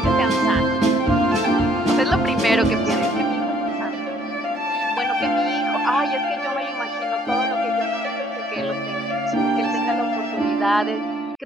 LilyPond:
<<
  \new Staff \with { instrumentName = "Violin" } { \time 2/4 \key f \major \tempo 4 = 116 c'''4. r16. g''32 | f''8 a''16 g''16 f''4~ | f''8 des''16 d''8. f''8 | \key d \minor g''16. g''32 f''8 e''8 d''16 cis''16 |
d''8 f''16 a''8. g''8 | f''8 g''8 a''16 g''8. | f''16 d''16 cis''16 d''8. f''8 | g''8 f''8 e''8 d''16 cis''16 |
d''8 cis''16 d''8. f''8 | g''8 a''8 f''8 e''8 | d''4. r8 | }
  \new Staff \with { instrumentName = "Accordion" } { \time 2/4 \key f \major c''4. r8 | f'8 a'16 g'16 f'4~ | f'4 r4 | \key d \minor r2 |
r2 | r2 | r2 | r2 |
r2 | r2 | r2 | }
  \new Staff \with { instrumentName = "Upright piano" } { \time 2/4 \key f \major <a c' f'>8 r16 <a c' e'>16 r8 <a c' e'>16 r16 | <bes d' f'>8 r16 <bes d' f'>16 r8 <bes d' f'>16 r16 | <a c' f'>8 r16 <a c' e'>16 <a cis' e'>8 <a cis' g'>16 r16 | \key d \minor <a d' f'>2~ |
<a d' f'>2 | <a d' f'>2~ | <a d' f'>2 | <a cis' e'>2~ |
<a cis' e'>8 <cis a e'>4. | <bes d' g'>2 | <a d' f'>2 | }
  \new DrumStaff \with { instrumentName = "Drums" } \drummode { \time 2/4 bd8 sn8 bd8 sn8 | bd8 sn8 bd8 sn8 | bd16 sn16 sn8 <bd sn>8 sn16 sn16 | r4 r4 |
r4 r4 | r4 r4 | r4 r4 | r4 r4 |
r4 r4 | r4 r4 | r4 r4 | }
>>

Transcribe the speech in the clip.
Que sean sanos. O sea, es lo primero que pienso, que mi hijo esté sano. Bueno, que mi hijo, ay, es que yo me lo imagino, todo lo que yo no hice, que él lo tenga, que él tenga la oportunidad de que